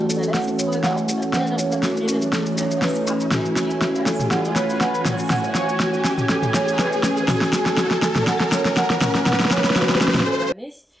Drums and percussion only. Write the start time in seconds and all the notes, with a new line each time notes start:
0.10 shaker
0.23 shaker
0.34 snare, shaker
0.48 shaker
0.59 shaker
0.72 shaker
0.84 snare, shaker
0.98 shaker
1.09 shaker
1.22 shaker
1.33 snare, shaker
1.47 shaker
1.59 shaker
1.72 shaker
1.83 snare, shaker
1.97 shaker
2.08 shaker
2.22 shaker
2.33 snare, shaker
2.46 shaker
2.58 shaker
2.71 shaker
2.82 snare, shaker
2.96 shaker
3.07 shaker
3.20 shaker
3.31 snare, mid tom, shaker
3.45 shaker
3.56 snare, shaker
3.70 shaker
3.82 snare, shaker
3.95 shaker
4.06 snare, shaker
4.20 mid tom, shaker
4.31 snare, shaker
4.45 shaker
4.56 snare, shaker
4.70 shaker
4.81 snare, shaker
4.95 shaker
5.05 snare, mid tom, shaker
5.19 shaker
5.30 snare, mid tom, shaker
5.44 shaker
5.55 snare, shaker
5.69 shaker
5.80 snare, shaker
5.94 shaker
6.05 snare, shaker
6.18 mid tom, shaker
6.29 snare, shaker
6.43 mid tom, shaker
6.54 snare, shaker
6.68 shaker
6.79 snare, shaker
6.92 shaker
7.03 snare, shaker
7.17 shaker
7.28 snare, mid tom, shaker
7.41 snare, shaker
7.53 snare, shaker
7.66 snare, shaker
7.77 snare, shaker
7.91 snare, shaker
8.02 snare, shaker
8.16 snare, mid tom, shaker
8.27 snare, shaker
8.40 snare, shaker
8.52 snare, shaker
8.65 snare, shaker
8.77 snare, shaker
8.90 snare, shaker
9.01 snare, mid tom, shaker
9.15 snare, shaker
9.26 snare, mid tom, shaker
9.33 snare
9.40 snare, shaker
9.45 snare
9.51 snare, shaker
9.58 snare
9.64 snare, shaker
9.70 snare
9.76 snare, shaker
9.82 snare
9.89 snare, shaker
9.95 snare
10.01 snare, shaker
10.08 snare
10.14 snare, mid tom, shaker
10.20 snare